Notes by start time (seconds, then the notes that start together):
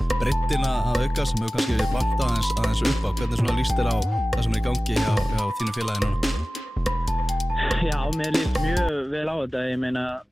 0.00 E1
0.10 E1 B5, cross-stick, closed hi-hat
0.31 E1 A5, closed hi-hat
0.53 G5, closed hi-hat
0.64 closed hi-hat
0.74 A5
0.95 E1, cross-stick, closed hi-hat
1.16 closed hi-hat
1.37 closed hi-hat
1.48 closed hi-hat
1.58 finger snap, snare
1.69 B1
1.79 E1 G5, cross-stick, open hi-hat
2.00 A1 A5, closed hi-hat
2.22 C6, closed hi-hat
2.29 closed hi-hat
2.33 G1, closed hi-hat
2.43 B5, closed hi-hat
2.48 A1, closed hi-hat
2.57 closed hi-hat
2.64 A1, cross-stick, closed hi-hat
2.85 finger snap, snare, closed hi-hat
3.17 G1, closed hi-hat
3.27 A1
3.39 A2
3.48 A1 A5, cross-stick, closed hi-hat
3.69 A1 G5, closed hi-hat
3.91 F#5, closed hi-hat
4.02 A2, closed hi-hat
4.12 G5
4.17 A1
4.33 A1, cross-stick, closed hi-hat
4.54 closed hi-hat
4.75 closed hi-hat
4.86 closed hi-hat
4.96 A5, finger snap, snare
5.08 A2
5.17 E1, cross-stick, open hi-hat
5.38 B5, closed hi-hat
5.60 D6, closed hi-hat
5.67 closed hi-hat
5.74 closed hi-hat
5.81 C6, closed hi-hat
5.88 closed hi-hat
5.95 closed hi-hat
6.02 E1, cross-stick, closed hi-hat
6.23 finger snap, snare, closed hi-hat
6.34 E2
6.55 closed hi-hat
6.77 E1
6.86 E1 B5, cross-stick, closed hi-hat
7.08 E1 A5, closed hi-hat
7.29 G5, closed hi-hat
7.40 closed hi-hat
7.50 A5
7.71 E1, cross-stick, closed hi-hat
7.92 closed hi-hat
8.13 closed hi-hat
8.24 closed hi-hat
8.34 finger snap, snare
8.46 B1
8.55 E1 G5, cross-stick, open hi-hat
8.77 A1 A5, closed hi-hat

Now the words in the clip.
breyttina að auka sem hefur kannski vantað aðeins, aðeins upp á. Hvernig svona líst þér á það sem er í gangi hjá, hjá þínu félagi núna? Já, mér líst mjög vel á þetta, ég meina